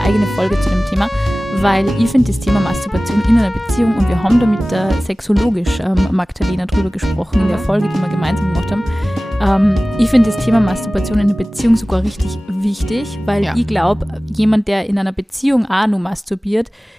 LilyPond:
<<
  \new Staff \with { instrumentName = "Trumpet" } { \time 4/4 \key ees \minor \tempo 4 = 99 ces''8. d''8. des''2 r8 | \tuplet 3/2 { des''4 bes'8~ } bes'4 aes'8 ges'8 f'8 ees'8 | bes'16 r8 bes'16 r16 bes'16 r16 bes'16 r8 bes'16 r16 bes'16 r16 bes'16 r16 | des''8. aes'8. bes'4~ bes'16 des''8. ees''8~ |
ees''2. r4 | r1 | }
  \new Staff \with { instrumentName = "Clean electric guitar" } { \time 4/4 \key ees \minor <ces' des' ges' bes'>16 <ces' des' ges' bes'>16 r16 <des' ges' bes'>16 r4. <ces' des' ges' bes'>16 r16 <ces' des' ges' bes'>16 r8. | <aes des' f' ces''>16 <aes des' f' ces''>16 r16 <des' f' ces''>16 r4. <aes des' f' ces''>16 r16 <aes des' f' ces''>16 r8. | <ees' ges' bes'>16 r8 <ees' ges' bes'>16 r16 <ees' ges' bes'>16 r16 <ees' ges' bes'>16 r8 <ees' ges' bes'>16 r16 <ees' ges' bes'>16 r16 <ees' ges' bes'>16 r16 | <ges des' f' bes'>16 r8 <des' f' bes'>16 r8 <ges des' f' bes'>16 r16 <ges des' f' bes'>16 r8. <ges des' f' bes'>16 r8. |
<ces' des' ges' bes'>16 r8 <des' ges' bes'>16 r8 <ces' des' ges' bes'>16 r16 <ces' des' ges' bes'>16 r8. <ces' des' ges' bes'>16 r8. | <ges des' bes'>16 r8. <ges des' bes'>2. | }
  \new Staff \with { instrumentName = "Reed electric piano" } { \time 4/4 \key ees \minor <bes, ees aes des' ges'>8 <des' ges'>16 <bes, ees aes des' ees'>8 <des' aes'>16 r8 <bes, ees aes des' f'>4 <bes, ees aes des' aes'>4 | <bes, ees aes des' f'>8 <des' aes'>16 <bes, ees aes des' f'>8 <des' aes'>16 r8 <bes, ees aes des' f'>4 <bes, ees aes des' aes'>8 <bes, ees aes des' f'>8 | <bes des' ees'>16 r8 <bes des' ees'>16 r16 <bes des' ees'>16 r16 <bes des' ees'>16 r8 <bes des' ees'>16 r16 <bes des' ees'>16 r16 <bes des' ees'>16 r16 | <bes, ees aes des' f'>8 <des' f'>16 <bes, ees aes des' f'>8 <bes, ees aes des' ges'>8. <bes, ees aes des' aes'>4.~ <bes, ees aes des' aes'>16 r16 |
<bes, ees aes des' ges'>8 r16 <bes, ees aes des' aes'>8 <bes, ees aes des' aes'>8. <bes, ees aes des' ges'>4.~ <bes, ees aes des' ges'>16 r16 | <bes, ees aes des' ges'>16 r8. <bes, ees aes des' ges'>2. | }
  \new Staff \with { instrumentName = "Upright bass" } { \clef bass \time 4/4 \key ees \minor aes,,8. ges,,8 ees,16 r16 aes,,16 r8 ges,,8 aes,,16 r16 ces,16 r16 | des,8 r16 f,8 ces,16 r16 f,8 r16 des,16 r16 des,16 r16 ees,8 | ees,16 r8 ees,16 r16 ees,16 r16 ees,16 r8 ees,16 r16 ees,16 r16 ees,16 r16 | ees,8 ees4 ees,8 ges,16 r16 ees,16 ges,16 r16 bes,,16 r16 ees,16 |
aes,,16 aes,,8 r16 ces,8 r4. aes,,8 des,16 r16 | ees,16 r8. ees,2. | }
  \new DrumStaff \with { instrumentName = "Drums" } \drummode { \time 4/4 <hh bd>8 hh16 sn16 <hh sn>8 <hh bd>8 <hh bd>8 hh16 sn16 <hh sn>8 hho8 | <hh bd>16 sn16 <hh sn>16 sn16 <hh sn>16 bd16 hh8 <hh bd>8 hh8 <hh sn>8 hho8 | <bd sn>8. <bd sn>16 r16 <bd sn>8 <bd sn>16 r8 <bd sn>8 <bd sn>8 <bd sn>8 | <hh bd>16 hh16 hh16 hh16 <hh sn>16 hh16 hh16 hh16 <hh bd>8 hh16 sn16 <hh sn>16 <hh bd>16 <hh bd>8 |
<hh bd>16 hh16 hh16 hh16 <hh sn>16 hh16 hh8 <hh bd>16 bd16 hh16 hh16 <hh sn>16 <hh sn>16 sn16 sn16 | <bd cymr>4 <bd cymr>4 r4 r4 | }
>>